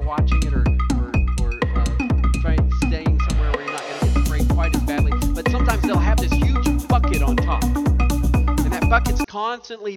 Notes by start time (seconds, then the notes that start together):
0.18 kick
0.31 B1, claves, high woodblock
0.42 B1, closed hi-hat
0.56 B1
0.66 kick, claves
0.79 high woodblock
0.90 B1, closed hi-hat, mid tom
1.14 F#1, kick, claves
1.28 high woodblock
1.38 F#1, closed hi-hat
1.52 claves
1.62 kick, cross-stick
1.76 B1, high woodblock
1.86 B1, closed hi-hat
2.00 mid tom, claves
2.10 kick
2.24 B1, high woodblock
2.34 B1, closed hi-hat, claves
2.48 B1
2.58 kick
2.72 high woodblock
2.82 B1, closed hi-hat, mid tom, claves
3.06 kick, reverse cymbal
3.20 claves, high woodblock
3.30 A1, closed hi-hat
3.54 cross-stick
3.68 claves, high woodblock
3.78 closed hi-hat
4.02 B3, kick, crash, shaker
4.16 B1 D4, claves, high woodblock
4.26 B1, closed hi-hat, shaker
4.39 B1 B3, shaker
4.49 D4, kick, shaker
4.64 claves, high woodblock
4.73 B1 B3, closed hi-hat, mid tom, shaker
4.87 D4, shaker
4.98 F#1, kick, claves, shaker
5.12 B3, high woodblock
5.22 F#1 D4, closed hi-hat, shaker
5.35 shaker
5.46 B3, kick, cross-stick, claves, shaker
5.60 B1 D4, high woodblock
5.69 B1, closed hi-hat, shaker
5.83 B3, mid tom, claves, shaker
5.94 D4, kick, shaker
6.07 B1, high woodblock
6.18 B1 B3, closed hi-hat, shaker
6.31 B1 D4, claves, shaker
6.42 kick, shaker
6.56 B3, high woodblock
6.66 B1 D4, closed hi-hat, mid tom, claves, shaker
6.79 shaker
6.89 B3, kick, shaker
7.04 D4, high woodblock
7.14 A1, closed hi-hat, claves, shaker
7.27 B3, shaker
7.38 D4, kick, cross-stick, shaker
7.52 claves, high woodblock
7.62 B1 B3, closed hi-hat, shaker
7.75 D4, shaker
7.86 kick, shaker
7.99 B1 B3, claves, high woodblock
8.10 B1 D4, closed hi-hat, shaker
8.23 B1, shaker
8.34 B3, kick, claves, shaker
8.48 D4, high woodblock
8.58 B1, closed hi-hat, mid tom, shaker
8.72 B3, shaker
8.82 F#1 D4, kick, claves, shaker
8.96 high woodblock
9.06 F#1 B3, closed hi-hat, shaker
9.19 D4, claves, shaker